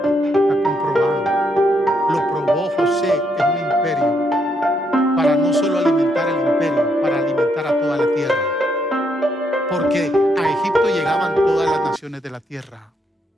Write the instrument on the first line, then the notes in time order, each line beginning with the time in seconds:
felt piano
0.04 D4
0.34 G4
0.65 A#5
0.95 A#4
1.26 G5
1.56 G4
1.87 A#5
2.17 G5
2.48 D5
2.78 F4
3.09 D5
3.40 F5
3.70 F5
4.01 D4
4.32 A5
4.62 F5
4.93 C4
5.24 D4
5.54 D5
5.85 E4
6.16 C5
6.46 D4
6.77 D5
7.07 C5
7.38 A#4
7.68 D4
7.99 A#4
8.30 C5
8.61 C5
8.91 C4
9.22 D5
9.53 C5
9.83 D4
10.14 G4
10.45 A#5
10.75 A#4
11.06 G5
11.36 G4
11.67 A#5